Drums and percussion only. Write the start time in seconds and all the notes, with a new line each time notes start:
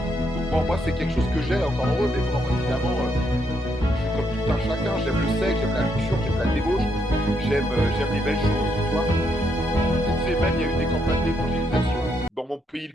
0.52 taiko
1.18 taiko
1.84 taiko
2.50 taiko
3.16 taiko
3.81 taiko
4.48 taiko
5.13 taiko
5.79 taiko mid
5.96 taiko mid
6.12 taiko mid
6.29 taiko low
6.45 taiko
7.11 taiko
7.77 taiko
8.43 taiko
9.09 taiko
9.76 taiko
10.41 taiko
11.07 taiko
11.73 taiko